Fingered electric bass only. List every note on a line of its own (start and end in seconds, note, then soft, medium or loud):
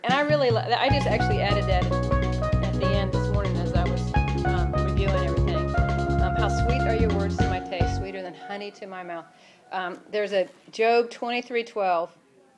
0.90 1.16 B1 medium
1.20 1.46 B1 medium
1.50 1.77 B1 medium
1.81 2.07 B1 medium
2.12 2.46 B1 medium
2.53 2.79 B1 medium
2.83 3.09 B1 medium
3.13 3.39 B1 medium
3.44 3.70 B1 medium
3.75 4.09 B1 medium
4.16 4.42 C#2 loud
4.45 4.71 C#2 medium
4.75 5.01 C#2 medium
5.06 5.32 C#2 medium
5.37 5.71 C#2 medium
5.77 6.03 C#2 loud
6.08 6.34 C#2 medium
6.37 6.64 C#2 medium
6.68 6.94 C#2 medium
7.00 7.34 F2 medium
7.40 7.51 F#1 medium
7.80 7.99 F#1 medium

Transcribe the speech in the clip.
And I really, I just actually added that at, the end this morning as I was um, reviewing everything. Um, how sweet are your words to my taste, sweeter than honey to my mouth. Um, there's a Job 23:12.